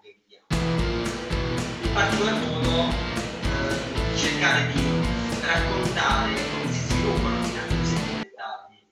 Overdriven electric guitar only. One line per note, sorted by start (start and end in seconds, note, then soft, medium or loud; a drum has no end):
0.51 0.77 E2 loud
0.51 0.78 B2 loud
0.51 0.78 E3 loud
0.78 1.04 A#2 medium
0.78 1.05 F3 medium
0.78 1.05 A#3 loud
1.04 muted overdriven electric guitar stroke medium
1.31 1.56 E2 medium
1.31 1.57 B2 loud
1.31 1.58 E3 loud
1.57 muted overdriven electric guitar stroke medium
1.84 2.09 A2 medium
1.84 2.10 E3 medium
1.84 2.09 A3 loud
2.09 2.36 D3 medium
2.09 2.36 A3 loud
2.09 2.37 D4 loud
2.37 2.58 E2 medium
2.37 2.58 B2 medium
2.62 2.89 E2 loud
2.62 2.89 B2 loud
2.62 2.89 E3 loud
2.90 3.16 A#2 medium
2.90 3.16 F3 loud
2.90 3.17 A#3 loud
3.17 muted overdriven electric guitar stroke medium
3.43 3.69 E2 loud
3.43 3.70 B2 medium
3.43 3.70 E3 loud
3.70 muted overdriven electric guitar stroke medium
3.95 4.22 A2 medium
3.95 4.23 E3 loud
3.95 4.22 A3 medium
4.22 4.49 D3 medium
4.22 4.49 A3 loud
4.22 4.50 D4 loud
4.49 4.71 E2 medium
4.49 4.71 B2 medium
4.76 5.02 E2 loud
4.76 5.01 B2 loud
4.76 5.02 E3 loud
5.02 5.29 A#2 medium
5.02 5.29 F3 medium
5.02 5.29 A#3 medium
5.30 muted overdriven electric guitar stroke medium
5.56 5.82 E2 loud
5.56 5.82 B2 loud
5.56 5.83 E3 loud
5.84 muted overdriven electric guitar stroke medium
6.09 6.36 A2 medium
6.09 6.36 E3 medium
6.09 6.35 A3 loud
6.36 6.63 D3 medium
6.36 6.63 A3 loud
6.36 6.63 D4 loud
6.64 6.85 E2 medium
6.64 6.85 B2 medium
6.91 7.16 E2 loud
6.91 7.16 B2 medium
6.91 7.17 E3 loud
7.17 7.43 A#2 medium
7.17 7.43 F3 medium
7.17 7.44 A#3 loud
7.45 muted overdriven electric guitar stroke medium
7.71 7.97 E2 medium
7.71 7.97 B2 medium
7.71 7.97 E3 loud
7.97 8.23 D3 medium
7.97 8.23 A3 medium
7.97 8.23 D4 medium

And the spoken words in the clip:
che viviamo. In particolar modo ehm, cercare di raccontare come si sviluppano dinamiche sentimentali